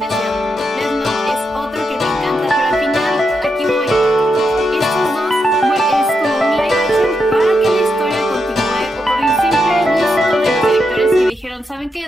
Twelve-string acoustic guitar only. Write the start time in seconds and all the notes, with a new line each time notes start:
Already playing: D4 A4
0.10 G3 A3 D4 A4
0.57 G3 A3 D4
0.61 A4
0.81 A3 D4 A4
1.05 G3 A3 D4 A4
1.27 A3 D4 A4
1.76 A3 D4 A4
2.00 D3 E3 A3 D4 F#4
2.47 E3 A3 D4 F#4
2.70 A3 D4 F#4
2.93 D3 E3 A3 D4 F#4
3.18 A3 D4 F#4
3.64 A3 D4 F#4
3.87 D3 E3 A3 D4 F#4
4.35 E3 A3 D4
4.39 F#4
4.57 A3 D4 F#4
4.80 D3 E3 A3 D4 F#4
5.05 A3 D4 F#4
5.52 A3 D4 F#4
5.76 G3 A3 D4 G4
6.24 G3 A3 D4 G4
6.69 G3 A3 D4 G4
6.94 A3 D4 G4
7.40 A3 D4 G4
7.64 G3 A3 D4 G4
8.11 G3 A3 D4 G4
8.34 A3 D4 G4
8.56 G3 A3 D4 G4
8.80 A3 D4 G4
9.27 A3 D4 G4
9.51 D3 E3 A3 D4 F#4
9.97 E3 A3 D4 F#4
10.21 A3 D4 F#4
10.44 D3 E3 A3 D4 F#4
10.68 A3 D4 F#4
11.15 A3 D4 F#4